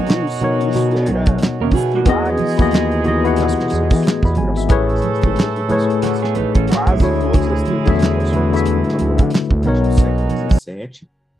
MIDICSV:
0, 0, Header, 1, 6, 480
1, 0, Start_track
1, 0, Key_signature, 4, "major"
1, 0, Tempo, 659341
1, 1503, Time_signature, 4, 2, 24, 8
1, 7707, End_track
2, 0, Start_track
2, 0, Title_t, "Tine electric piano"
2, 0, Program_c, 0, 4
2, 0, Control_c, 0, 64, 127
2, 0, Note_on_c, 0, 47, 87
2, 0, Note_on_c, 0, 59, 85
2, 0, Note_on_c, 0, 63, 78
2, 0, Note_on_c, 0, 70, 83
2, 0, Note_on_c, 0, 73, 107
2, 205, Note_off_c, 0, 47, 0
2, 210, Note_off_c, 0, 59, 0
2, 212, Note_off_c, 0, 63, 0
2, 216, Note_off_c, 0, 70, 0
2, 243, Note_off_c, 0, 73, 0
2, 293, Note_on_c, 0, 47, 82
2, 305, Note_on_c, 0, 59, 74
2, 309, Note_on_c, 0, 63, 79
2, 316, Note_on_c, 0, 70, 68
2, 321, Note_on_c, 0, 73, 97
2, 1165, Note_off_c, 0, 47, 0
2, 1171, Note_off_c, 0, 59, 0
2, 1173, Note_off_c, 0, 63, 0
2, 1177, Note_off_c, 0, 70, 0
2, 1179, Note_off_c, 0, 73, 0
2, 1497, Note_on_c, 0, 52, 101
2, 1504, Note_on_c, 0, 59, 99
2, 1512, Control_c, 0, 64, 0
2, 1513, Note_on_c, 0, 66, 104
2, 1518, Note_on_c, 0, 68, 98
2, 1524, Note_on_c, 0, 75, 122
2, 1639, Control_c, 0, 64, 127
2, 1832, Note_off_c, 0, 52, 0
2, 1835, Note_off_c, 0, 59, 0
2, 1840, Note_off_c, 0, 66, 0
2, 1842, Note_off_c, 0, 68, 0
2, 1845, Note_off_c, 0, 75, 0
2, 1876, Note_on_c, 0, 64, 89
2, 1885, Note_on_c, 0, 59, 75
2, 1895, Note_on_c, 0, 66, 77
2, 1900, Note_on_c, 0, 68, 79
2, 1907, Note_on_c, 0, 75, 91
2, 2183, Note_off_c, 0, 64, 0
2, 2188, Note_off_c, 0, 59, 0
2, 2192, Note_off_c, 0, 66, 0
2, 2195, Note_off_c, 0, 68, 0
2, 2199, Note_off_c, 0, 75, 0
2, 2210, Note_on_c, 0, 52, 76
2, 2217, Note_on_c, 0, 59, 70
2, 2224, Note_on_c, 0, 66, 74
2, 2231, Note_on_c, 0, 68, 66
2, 2242, Note_on_c, 0, 75, 85
2, 2343, Note_off_c, 0, 52, 0
2, 2346, Note_off_c, 0, 59, 0
2, 2349, Note_off_c, 0, 66, 0
2, 2353, Note_off_c, 0, 68, 0
2, 2359, Note_off_c, 0, 75, 0
2, 2359, Note_on_c, 0, 64, 87
2, 2363, Note_on_c, 0, 59, 86
2, 2372, Note_on_c, 0, 66, 82
2, 2380, Note_on_c, 0, 67, 65
2, 2382, Note_on_c, 0, 78, 103
2, 2411, Note_off_c, 0, 67, 0
2, 2425, Note_on_c, 0, 68, 83
2, 2711, Note_off_c, 0, 78, 0
2, 3094, Note_on_c, 0, 83, 67
2, 3182, Note_off_c, 0, 83, 0
2, 3185, Note_off_c, 0, 64, 0
2, 3187, Note_off_c, 0, 59, 0
2, 3187, Note_on_c, 0, 80, 66
2, 3192, Note_off_c, 0, 66, 0
2, 3218, Note_off_c, 0, 68, 0
2, 3321, Note_off_c, 0, 80, 0
2, 3330, Note_on_c, 0, 76, 62
2, 3410, Note_on_c, 0, 45, 104
2, 3413, Note_on_c, 0, 57, 95
2, 3419, Note_on_c, 0, 68, 100
2, 3428, Note_on_c, 0, 71, 108
2, 3432, Control_c, 0, 64, 0
2, 3437, Note_on_c, 0, 73, 118
2, 3556, Note_off_c, 0, 76, 0
2, 3567, Control_c, 0, 64, 127
2, 4067, Note_off_c, 0, 45, 0
2, 4068, Note_off_c, 0, 57, 0
2, 4071, Note_off_c, 0, 68, 0
2, 4076, Note_off_c, 0, 71, 0
2, 4080, Note_off_c, 0, 73, 0
2, 4135, Note_on_c, 0, 45, 82
2, 4141, Note_on_c, 0, 57, 75
2, 4150, Note_on_c, 0, 68, 77
2, 4156, Note_on_c, 0, 71, 76
2, 4165, Note_on_c, 0, 73, 99
2, 5006, Note_off_c, 0, 45, 0
2, 5009, Note_off_c, 0, 57, 0
2, 5014, Note_off_c, 0, 68, 0
2, 5017, Note_off_c, 0, 71, 0
2, 5021, Note_off_c, 0, 73, 0
2, 5097, Note_on_c, 0, 50, 92
2, 5103, Note_on_c, 0, 57, 83
2, 5114, Control_c, 0, 64, 0
2, 5115, Note_on_c, 0, 64, 88
2, 5115, Note_on_c, 0, 66, 85
2, 5125, Note_on_c, 0, 73, 93
2, 5227, Control_c, 0, 64, 127
2, 5637, Note_off_c, 0, 50, 0
2, 5641, Note_off_c, 0, 57, 0
2, 5646, Note_off_c, 0, 64, 0
2, 5646, Note_off_c, 0, 66, 0
2, 5651, Note_off_c, 0, 73, 0
2, 5720, Note_on_c, 0, 50, 88
2, 5727, Note_on_c, 0, 57, 77
2, 5733, Note_on_c, 0, 64, 79
2, 5743, Note_on_c, 0, 66, 74
2, 5749, Note_on_c, 0, 76, 95
2, 6025, Note_off_c, 0, 50, 0
2, 6029, Note_off_c, 0, 57, 0
2, 6031, Note_off_c, 0, 64, 0
2, 6037, Note_off_c, 0, 66, 0
2, 6039, Note_off_c, 0, 76, 0
2, 6061, Note_on_c, 0, 50, 73
2, 6070, Note_on_c, 0, 57, 71
2, 6076, Note_on_c, 0, 64, 70
2, 6085, Note_on_c, 0, 66, 70
2, 6088, Note_on_c, 0, 71, 80
2, 6188, Note_off_c, 0, 50, 0
2, 6192, Note_off_c, 0, 57, 0
2, 6195, Note_off_c, 0, 64, 0
2, 6200, Note_off_c, 0, 66, 0
2, 6202, Note_off_c, 0, 71, 0
2, 6203, Note_on_c, 0, 50, 90
2, 6212, Note_on_c, 0, 57, 83
2, 6215, Note_on_c, 0, 64, 83
2, 6227, Note_on_c, 0, 66, 84
2, 6234, Note_on_c, 0, 76, 97
2, 7022, Note_off_c, 0, 50, 0
2, 7023, Note_on_c, 0, 47, 83
2, 7026, Note_off_c, 0, 57, 0
2, 7027, Note_off_c, 0, 64, 0
2, 7030, Note_on_c, 0, 59, 90
2, 7031, Note_on_c, 0, 63, 83
2, 7033, Note_off_c, 0, 66, 0
2, 7033, Control_c, 0, 64, 0
2, 7037, Note_off_c, 0, 76, 0
2, 7040, Note_on_c, 0, 70, 87
2, 7050, Note_on_c, 0, 73, 97
2, 7146, Control_c, 0, 64, 127
2, 7707, Note_off_c, 0, 47, 0
2, 7707, Note_off_c, 0, 59, 0
2, 7707, Note_off_c, 0, 63, 0
2, 7707, Note_off_c, 0, 70, 0
2, 7707, Note_off_c, 0, 73, 0
2, 7707, End_track
3, 0, Start_track
3, 0, Title_t, "Clean electric guitar"
3, 0, Program_c, 1, 27
3, 1175, Note_on_c, 1, 70, 79
3, 1181, Note_on_c, 1, 61, 61
3, 1263, Note_off_c, 1, 70, 0
3, 1266, Note_off_c, 1, 61, 0
3, 1271, Note_on_c, 1, 68, 80
3, 1282, Note_on_c, 1, 59, 70
3, 1403, Note_off_c, 1, 68, 0
3, 1409, Note_off_c, 1, 59, 0
3, 1419, Note_on_c, 1, 58, 56
3, 1422, Note_on_c, 1, 66, 71
3, 1641, Note_off_c, 1, 58, 0
3, 1641, Note_off_c, 1, 66, 0
3, 4389, Note_on_c, 1, 66, 69
3, 4396, Note_on_c, 1, 57, 60
3, 4522, Note_off_c, 1, 66, 0
3, 4526, Note_off_c, 1, 57, 0
3, 4532, Note_on_c, 1, 68, 81
3, 4536, Note_on_c, 1, 59, 71
3, 4621, Note_off_c, 1, 68, 0
3, 4623, Note_off_c, 1, 59, 0
3, 4631, Note_on_c, 1, 71, 81
3, 4638, Note_on_c, 1, 63, 70
3, 4763, Note_off_c, 1, 71, 0
3, 4767, Note_off_c, 1, 63, 0
3, 4767, Note_on_c, 1, 69, 81
3, 4771, Note_on_c, 1, 61, 72
3, 4859, Note_off_c, 1, 69, 0
3, 4861, Note_off_c, 1, 61, 0
3, 4869, Note_on_c, 1, 57, 69
3, 4870, Note_on_c, 1, 66, 64
3, 5001, Note_off_c, 1, 66, 0
3, 5003, Note_off_c, 1, 57, 0
3, 5011, Note_on_c, 1, 56, 62
3, 5013, Note_on_c, 1, 64, 63
3, 5236, Note_off_c, 1, 64, 0
3, 5237, Note_off_c, 1, 56, 0
3, 7707, End_track
4, 0, Start_track
4, 0, Title_t, "Horn section"
4, 0, Program_c, 2, 61
4, 0, Note_on_c, 2, 54, 67
4, 0, Note_on_c, 2, 61, 68
4, 0, Note_on_c, 2, 63, 63
4, 0, Note_on_c, 2, 66, 73
4, 1232, Note_off_c, 2, 54, 0
4, 1232, Note_off_c, 2, 61, 0
4, 1232, Note_off_c, 2, 63, 0
4, 1232, Note_off_c, 2, 66, 0
4, 1500, Note_on_c, 2, 59, 62
4, 1500, Note_on_c, 2, 63, 70
4, 1501, Note_on_c, 2, 56, 73
4, 1501, Note_on_c, 2, 68, 79
4, 3152, Note_off_c, 2, 59, 0
4, 3152, Note_off_c, 2, 63, 0
4, 3153, Note_off_c, 2, 56, 0
4, 3153, Note_off_c, 2, 68, 0
4, 3418, Note_on_c, 2, 57, 67
4, 3418, Note_on_c, 2, 64, 68
4, 3418, Note_on_c, 2, 69, 73
4, 3419, Note_on_c, 2, 61, 70
4, 4832, Note_off_c, 2, 57, 0
4, 4832, Note_off_c, 2, 61, 0
4, 4832, Note_off_c, 2, 64, 0
4, 4832, Note_off_c, 2, 69, 0
4, 5106, Note_on_c, 2, 56, 67
4, 5106, Note_on_c, 2, 61, 67
4, 5106, Note_on_c, 2, 64, 69
4, 5106, Note_on_c, 2, 68, 73
4, 6755, Note_off_c, 2, 56, 0
4, 6755, Note_off_c, 2, 61, 0
4, 6755, Note_off_c, 2, 68, 0
4, 6756, Note_off_c, 2, 64, 0
4, 7022, Note_on_c, 2, 61, 68
4, 7022, Note_on_c, 2, 63, 69
4, 7023, Note_on_c, 2, 54, 65
4, 7023, Note_on_c, 2, 66, 70
4, 7707, Note_off_c, 2, 54, 0
4, 7707, Note_off_c, 2, 61, 0
4, 7707, Note_off_c, 2, 63, 0
4, 7707, Note_off_c, 2, 66, 0
4, 7707, End_track
5, 0, Start_track
5, 0, Title_t, "Analog synth bass"
5, 0, Program_c, 3, 38
5, 549, Note_on_c, 3, 47, 95
5, 787, Note_on_c, 3, 35, 85
5, 798, Note_off_c, 3, 47, 0
5, 1004, Note_off_c, 3, 35, 0
5, 1029, Note_on_c, 3, 39, 43
5, 1085, Note_off_c, 3, 39, 0
5, 1170, Note_on_c, 3, 39, 85
5, 1252, Note_off_c, 3, 39, 0
5, 1256, Note_on_c, 3, 47, 95
5, 1503, Note_on_c, 3, 40, 98
5, 1514, Note_off_c, 3, 47, 0
5, 1722, Note_off_c, 3, 40, 0
5, 1891, Note_on_c, 3, 39, 88
5, 2579, Note_off_c, 3, 39, 0
5, 2716, Note_on_c, 3, 40, 100
5, 2840, Note_off_c, 3, 40, 0
5, 2851, Note_on_c, 3, 52, 89
5, 2937, Note_off_c, 3, 52, 0
5, 3086, Note_on_c, 3, 40, 94
5, 3199, Note_on_c, 3, 32, 82
5, 3210, Note_off_c, 3, 40, 0
5, 3411, Note_off_c, 3, 32, 0
5, 3427, Note_on_c, 3, 33, 96
5, 3644, Note_off_c, 3, 33, 0
5, 3817, Note_on_c, 3, 32, 102
5, 3901, Note_off_c, 3, 32, 0
5, 4644, Note_on_c, 3, 33, 52
5, 4696, Note_off_c, 3, 33, 0
5, 4777, Note_on_c, 3, 33, 93
5, 4861, Note_off_c, 3, 33, 0
5, 5007, Note_on_c, 3, 35, 93
5, 5095, Note_off_c, 3, 35, 0
5, 5103, Note_on_c, 3, 38, 99
5, 5554, Note_off_c, 3, 38, 0
5, 5738, Note_on_c, 3, 40, 93
5, 6423, Note_off_c, 3, 40, 0
5, 6561, Note_on_c, 3, 38, 89
5, 6683, Note_off_c, 3, 38, 0
5, 6696, Note_on_c, 3, 50, 92
5, 6780, Note_off_c, 3, 50, 0
5, 6925, Note_on_c, 3, 38, 94
5, 7014, Note_off_c, 3, 38, 0
5, 7041, Note_on_c, 3, 35, 98
5, 7252, Note_off_c, 3, 35, 0
5, 7269, Note_on_c, 3, 35, 102
5, 7485, Note_off_c, 3, 35, 0
5, 7658, Note_on_c, 3, 34, 93
5, 7707, Note_off_c, 3, 34, 0
5, 7707, End_track
6, 0, Start_track
6, 0, Title_t, "Drums"
6, 48, Note_on_c, 9, 42, 71
6, 62, Note_on_c, 9, 62, 30
6, 75, Note_on_c, 9, 38, 111
6, 77, Note_on_c, 9, 39, 82
6, 121, Note_off_c, 9, 42, 0
6, 135, Note_off_c, 9, 62, 0
6, 148, Note_off_c, 9, 38, 0
6, 150, Note_off_c, 9, 39, 0
6, 198, Note_on_c, 9, 42, 37
6, 271, Note_off_c, 9, 42, 0
6, 293, Note_on_c, 9, 42, 55
6, 302, Note_on_c, 9, 63, 68
6, 302, Note_on_c, 9, 64, 65
6, 365, Note_off_c, 9, 42, 0
6, 375, Note_off_c, 9, 63, 0
6, 375, Note_off_c, 9, 64, 0
6, 442, Note_on_c, 9, 42, 48
6, 515, Note_off_c, 9, 42, 0
6, 530, Note_on_c, 9, 42, 82
6, 544, Note_on_c, 9, 62, 30
6, 544, Note_on_c, 9, 64, 64
6, 552, Note_on_c, 9, 38, 34
6, 603, Note_off_c, 9, 42, 0
6, 617, Note_off_c, 9, 62, 0
6, 617, Note_off_c, 9, 64, 0
6, 625, Note_off_c, 9, 38, 0
6, 663, Note_on_c, 9, 42, 34
6, 697, Note_on_c, 9, 38, 30
6, 735, Note_off_c, 9, 42, 0
6, 770, Note_off_c, 9, 38, 0
6, 772, Note_on_c, 9, 42, 65
6, 780, Note_on_c, 9, 63, 47
6, 845, Note_off_c, 9, 42, 0
6, 853, Note_off_c, 9, 63, 0
6, 915, Note_on_c, 9, 42, 55
6, 924, Note_on_c, 9, 36, 94
6, 988, Note_off_c, 9, 42, 0
6, 997, Note_off_c, 9, 36, 0
6, 1008, Note_on_c, 9, 42, 76
6, 1030, Note_on_c, 9, 62, 27
6, 1043, Note_on_c, 9, 38, 113
6, 1044, Note_on_c, 9, 39, 90
6, 1081, Note_off_c, 9, 42, 0
6, 1102, Note_off_c, 9, 62, 0
6, 1116, Note_off_c, 9, 38, 0
6, 1117, Note_off_c, 9, 39, 0
6, 1243, Note_on_c, 9, 46, 43
6, 1249, Note_on_c, 9, 36, 85
6, 1254, Note_on_c, 9, 63, 69
6, 1254, Note_on_c, 9, 64, 65
6, 1316, Note_off_c, 9, 46, 0
6, 1321, Note_off_c, 9, 36, 0
6, 1327, Note_off_c, 9, 63, 0
6, 1327, Note_off_c, 9, 64, 0
6, 1395, Note_on_c, 9, 42, 44
6, 1468, Note_off_c, 9, 42, 0
6, 1495, Note_on_c, 9, 42, 87
6, 1499, Note_on_c, 9, 36, 119
6, 1507, Note_on_c, 9, 62, 29
6, 1568, Note_off_c, 9, 42, 0
6, 1571, Note_off_c, 9, 36, 0
6, 1579, Note_off_c, 9, 62, 0
6, 1641, Note_on_c, 9, 42, 34
6, 1714, Note_off_c, 9, 42, 0
6, 1729, Note_on_c, 9, 42, 55
6, 1742, Note_on_c, 9, 63, 69
6, 1802, Note_off_c, 9, 42, 0
6, 1815, Note_off_c, 9, 63, 0
6, 1869, Note_on_c, 9, 42, 51
6, 1884, Note_on_c, 9, 63, 70
6, 1886, Note_on_c, 9, 36, 105
6, 1942, Note_off_c, 9, 42, 0
6, 1957, Note_off_c, 9, 63, 0
6, 1958, Note_off_c, 9, 36, 0
6, 1973, Note_on_c, 9, 42, 72
6, 1988, Note_on_c, 9, 62, 33
6, 2001, Note_on_c, 9, 38, 112
6, 2003, Note_on_c, 9, 39, 88
6, 2046, Note_off_c, 9, 42, 0
6, 2061, Note_off_c, 9, 62, 0
6, 2074, Note_off_c, 9, 38, 0
6, 2075, Note_off_c, 9, 39, 0
6, 2122, Note_on_c, 9, 42, 37
6, 2194, Note_off_c, 9, 42, 0
6, 2215, Note_on_c, 9, 42, 52
6, 2229, Note_on_c, 9, 63, 64
6, 2229, Note_on_c, 9, 64, 70
6, 2288, Note_off_c, 9, 42, 0
6, 2302, Note_off_c, 9, 63, 0
6, 2302, Note_off_c, 9, 64, 0
6, 2366, Note_on_c, 9, 42, 49
6, 2439, Note_off_c, 9, 42, 0
6, 2449, Note_on_c, 9, 42, 90
6, 2469, Note_on_c, 9, 64, 64
6, 2471, Note_on_c, 9, 38, 36
6, 2522, Note_off_c, 9, 42, 0
6, 2541, Note_off_c, 9, 64, 0
6, 2544, Note_off_c, 9, 38, 0
6, 2585, Note_on_c, 9, 42, 34
6, 2619, Note_on_c, 9, 38, 34
6, 2658, Note_off_c, 9, 42, 0
6, 2692, Note_off_c, 9, 38, 0
6, 2693, Note_on_c, 9, 42, 66
6, 2706, Note_on_c, 9, 63, 47
6, 2766, Note_off_c, 9, 42, 0
6, 2778, Note_off_c, 9, 63, 0
6, 2842, Note_on_c, 9, 42, 49
6, 2846, Note_on_c, 9, 36, 95
6, 2914, Note_off_c, 9, 42, 0
6, 2919, Note_off_c, 9, 36, 0
6, 2934, Note_on_c, 9, 42, 73
6, 2958, Note_on_c, 9, 62, 29
6, 2968, Note_on_c, 9, 38, 111
6, 2970, Note_on_c, 9, 39, 93
6, 3006, Note_off_c, 9, 42, 0
6, 3031, Note_off_c, 9, 62, 0
6, 3041, Note_off_c, 9, 38, 0
6, 3043, Note_off_c, 9, 39, 0
6, 3077, Note_on_c, 9, 36, 92
6, 3150, Note_off_c, 9, 36, 0
6, 3167, Note_on_c, 9, 42, 59
6, 3181, Note_on_c, 9, 62, 31
6, 3181, Note_on_c, 9, 63, 66
6, 3181, Note_on_c, 9, 64, 65
6, 3240, Note_off_c, 9, 42, 0
6, 3254, Note_off_c, 9, 62, 0
6, 3254, Note_off_c, 9, 63, 0
6, 3254, Note_off_c, 9, 64, 0
6, 3321, Note_on_c, 9, 42, 48
6, 3394, Note_off_c, 9, 42, 0
6, 3414, Note_on_c, 9, 42, 84
6, 3421, Note_on_c, 9, 36, 111
6, 3433, Note_on_c, 9, 62, 30
6, 3487, Note_off_c, 9, 42, 0
6, 3494, Note_off_c, 9, 36, 0
6, 3506, Note_off_c, 9, 62, 0
6, 3563, Note_on_c, 9, 42, 35
6, 3635, Note_off_c, 9, 42, 0
6, 3653, Note_on_c, 9, 42, 58
6, 3668, Note_on_c, 9, 63, 75
6, 3726, Note_off_c, 9, 42, 0
6, 3741, Note_off_c, 9, 63, 0
6, 3796, Note_on_c, 9, 42, 45
6, 3806, Note_on_c, 9, 63, 69
6, 3811, Note_on_c, 9, 36, 92
6, 3869, Note_off_c, 9, 42, 0
6, 3879, Note_off_c, 9, 63, 0
6, 3884, Note_off_c, 9, 36, 0
6, 3902, Note_on_c, 9, 42, 71
6, 3910, Note_on_c, 9, 62, 34
6, 3929, Note_on_c, 9, 38, 109
6, 3931, Note_on_c, 9, 39, 87
6, 3975, Note_off_c, 9, 42, 0
6, 3983, Note_off_c, 9, 62, 0
6, 4002, Note_off_c, 9, 38, 0
6, 4004, Note_off_c, 9, 39, 0
6, 4049, Note_on_c, 9, 42, 38
6, 4122, Note_off_c, 9, 42, 0
6, 4145, Note_on_c, 9, 42, 55
6, 4150, Note_on_c, 9, 62, 31
6, 4150, Note_on_c, 9, 63, 69
6, 4150, Note_on_c, 9, 64, 63
6, 4218, Note_off_c, 9, 42, 0
6, 4222, Note_off_c, 9, 62, 0
6, 4222, Note_off_c, 9, 63, 0
6, 4222, Note_off_c, 9, 64, 0
6, 4296, Note_on_c, 9, 42, 49
6, 4369, Note_off_c, 9, 42, 0
6, 4384, Note_on_c, 9, 42, 89
6, 4389, Note_on_c, 9, 64, 63
6, 4406, Note_on_c, 9, 38, 38
6, 4457, Note_off_c, 9, 42, 0
6, 4462, Note_off_c, 9, 64, 0
6, 4479, Note_off_c, 9, 38, 0
6, 4510, Note_on_c, 9, 42, 34
6, 4544, Note_on_c, 9, 38, 34
6, 4583, Note_off_c, 9, 42, 0
6, 4617, Note_off_c, 9, 38, 0
6, 4622, Note_on_c, 9, 42, 61
6, 4626, Note_on_c, 9, 62, 32
6, 4626, Note_on_c, 9, 63, 44
6, 4695, Note_off_c, 9, 42, 0
6, 4698, Note_off_c, 9, 62, 0
6, 4698, Note_off_c, 9, 63, 0
6, 4766, Note_on_c, 9, 42, 52
6, 4771, Note_on_c, 9, 36, 99
6, 4838, Note_off_c, 9, 42, 0
6, 4844, Note_off_c, 9, 36, 0
6, 4859, Note_on_c, 9, 42, 81
6, 4874, Note_on_c, 9, 62, 29
6, 4894, Note_on_c, 9, 38, 119
6, 4896, Note_on_c, 9, 39, 95
6, 4932, Note_off_c, 9, 42, 0
6, 4947, Note_off_c, 9, 62, 0
6, 4967, Note_off_c, 9, 38, 0
6, 4969, Note_off_c, 9, 39, 0
6, 4999, Note_on_c, 9, 42, 38
6, 5001, Note_on_c, 9, 36, 89
6, 5072, Note_off_c, 9, 42, 0
6, 5074, Note_off_c, 9, 36, 0
6, 5094, Note_on_c, 9, 46, 42
6, 5096, Note_on_c, 9, 36, 80
6, 5099, Note_on_c, 9, 63, 67
6, 5099, Note_on_c, 9, 64, 68
6, 5167, Note_off_c, 9, 46, 0
6, 5169, Note_off_c, 9, 36, 0
6, 5172, Note_off_c, 9, 63, 0
6, 5172, Note_off_c, 9, 64, 0
6, 5245, Note_on_c, 9, 42, 48
6, 5318, Note_off_c, 9, 42, 0
6, 5339, Note_on_c, 9, 42, 86
6, 5345, Note_on_c, 9, 36, 109
6, 5352, Note_on_c, 9, 62, 30
6, 5412, Note_off_c, 9, 42, 0
6, 5418, Note_off_c, 9, 36, 0
6, 5425, Note_off_c, 9, 62, 0
6, 5572, Note_on_c, 9, 42, 56
6, 5590, Note_on_c, 9, 62, 36
6, 5590, Note_on_c, 9, 63, 75
6, 5645, Note_off_c, 9, 42, 0
6, 5663, Note_off_c, 9, 62, 0
6, 5663, Note_off_c, 9, 63, 0
6, 5719, Note_on_c, 9, 42, 49
6, 5730, Note_on_c, 9, 63, 68
6, 5733, Note_on_c, 9, 36, 98
6, 5792, Note_off_c, 9, 42, 0
6, 5802, Note_off_c, 9, 63, 0
6, 5806, Note_off_c, 9, 36, 0
6, 5818, Note_on_c, 9, 42, 78
6, 5846, Note_on_c, 9, 38, 107
6, 5847, Note_on_c, 9, 39, 85
6, 5891, Note_off_c, 9, 42, 0
6, 5918, Note_off_c, 9, 38, 0
6, 5920, Note_off_c, 9, 39, 0
6, 5970, Note_on_c, 9, 42, 36
6, 6042, Note_off_c, 9, 42, 0
6, 6063, Note_on_c, 9, 42, 58
6, 6069, Note_on_c, 9, 63, 66
6, 6069, Note_on_c, 9, 64, 62
6, 6136, Note_off_c, 9, 42, 0
6, 6142, Note_off_c, 9, 63, 0
6, 6142, Note_off_c, 9, 64, 0
6, 6212, Note_on_c, 9, 42, 53
6, 6285, Note_off_c, 9, 42, 0
6, 6300, Note_on_c, 9, 42, 91
6, 6311, Note_on_c, 9, 62, 29
6, 6311, Note_on_c, 9, 64, 63
6, 6373, Note_off_c, 9, 42, 0
6, 6383, Note_off_c, 9, 62, 0
6, 6383, Note_off_c, 9, 64, 0
6, 6437, Note_on_c, 9, 42, 33
6, 6471, Note_on_c, 9, 38, 33
6, 6510, Note_off_c, 9, 42, 0
6, 6542, Note_on_c, 9, 42, 62
6, 6544, Note_off_c, 9, 38, 0
6, 6545, Note_on_c, 9, 62, 29
6, 6545, Note_on_c, 9, 63, 46
6, 6615, Note_off_c, 9, 42, 0
6, 6618, Note_off_c, 9, 62, 0
6, 6618, Note_off_c, 9, 63, 0
6, 6683, Note_on_c, 9, 42, 53
6, 6691, Note_on_c, 9, 36, 101
6, 6756, Note_off_c, 9, 42, 0
6, 6764, Note_off_c, 9, 36, 0
6, 6773, Note_on_c, 9, 42, 78
6, 6796, Note_on_c, 9, 62, 27
6, 6807, Note_on_c, 9, 38, 117
6, 6809, Note_on_c, 9, 39, 91
6, 6845, Note_off_c, 9, 42, 0
6, 6868, Note_off_c, 9, 62, 0
6, 6880, Note_off_c, 9, 38, 0
6, 6882, Note_off_c, 9, 39, 0
6, 6920, Note_on_c, 9, 36, 92
6, 6993, Note_off_c, 9, 36, 0
6, 7010, Note_on_c, 9, 42, 59
6, 7021, Note_on_c, 9, 63, 69
6, 7021, Note_on_c, 9, 64, 67
6, 7082, Note_off_c, 9, 42, 0
6, 7094, Note_off_c, 9, 63, 0
6, 7094, Note_off_c, 9, 64, 0
6, 7165, Note_on_c, 9, 42, 43
6, 7238, Note_off_c, 9, 42, 0
6, 7259, Note_on_c, 9, 42, 87
6, 7264, Note_on_c, 9, 36, 117
6, 7267, Note_on_c, 9, 62, 32
6, 7332, Note_off_c, 9, 42, 0
6, 7336, Note_off_c, 9, 36, 0
6, 7340, Note_off_c, 9, 62, 0
6, 7411, Note_on_c, 9, 42, 36
6, 7484, Note_off_c, 9, 42, 0
6, 7495, Note_on_c, 9, 42, 55
6, 7504, Note_on_c, 9, 62, 36
6, 7504, Note_on_c, 9, 63, 68
6, 7567, Note_off_c, 9, 42, 0
6, 7577, Note_off_c, 9, 62, 0
6, 7577, Note_off_c, 9, 63, 0
6, 7640, Note_on_c, 9, 42, 48
6, 7644, Note_on_c, 9, 63, 73
6, 7652, Note_on_c, 9, 36, 102
6, 7707, Note_off_c, 9, 36, 0
6, 7707, Note_off_c, 9, 42, 0
6, 7707, Note_off_c, 9, 63, 0
6, 7707, End_track
0, 0, End_of_file